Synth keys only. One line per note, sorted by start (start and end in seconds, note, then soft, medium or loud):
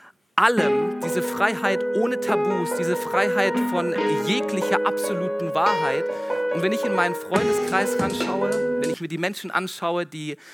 0.58 3.51 G#3 medium
0.58 3.52 B3 medium
0.62 3.53 G#4 medium
3.54 3.94 G#3 medium
3.54 3.98 B3 soft
3.54 3.98 A#4 medium
3.96 7.31 G#3 medium
3.96 7.32 D#4 medium
4.00 7.33 G#4 medium
7.34 8.94 G#3 medium
7.34 8.94 B3 medium
7.39 8.94 G#4 medium